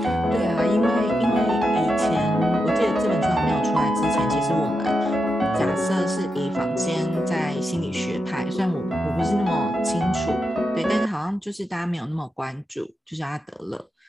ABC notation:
X:1
M:4/4
L:1/16
Q:1/4=110
K:E
V:1 name="Grand piano"
[Bf]2 [ce]2 [Bd]2 [Ac] [Bd] [Be] [eg] [df] [fa] [eg] [df] [ce] [df] | [dg]2 [df] [Bd] [ce] [Ac] [Bd] [ce] [df] [fa] [eg]2 [gb]2 [eg] [gb] | [eg]4 [df]2 [ce] [ce] [cf] [Bd] [Ac]6 | [Be]4 [Bd]8- [Bd]2 z2 |
e2 f2 g2 e g f e f e d2 c2 |]
V:2 name="Grand piano"
(3E,,2 [G,B,E]2 [G,B,E]2 (3[G,B,E]2 [G,B,E]2 [G,B,E]2 (3B,,2 [G,B,E]2 [G,B,E]2 (3[G,B,E]2 [G,B,E]2 [G,B,E]2 | (3G,,2 [G,B,D]2 [G,B,D]2 (3[G,B,D]2 [G,B,D]2 [G,B,D]2 (3D,,2 [G,B,D]2 [G,B,D]2 (3[G,B,D]2 [G,B,D]2 [G,B,D]2 | (3C,2 [G,CE]2 [G,CE]2 (3[G,CE]2 [G,CE]2 [G,CE]2 (3A,,2 [F,CF]2 [F,CF]2 (3[F,CF]2 [F,CF]2 [F,CF]2 | (3B,,2 [F,B,F]2 [F,B,F]2 (3[F,B,F]2 [F,B,F]2 [F,B,F]2 (3F,,2 [F,B,F]2 [F,B,F]2 (3[F,B,F]2 [F,B,F]2 [F,B,F]2 |
E,,2 [G,B,E]2 [G,B,E]2 [G,B,E]2 D,,2 [A,B,F]2 [A,B,F]2 [A,B,F]2 |]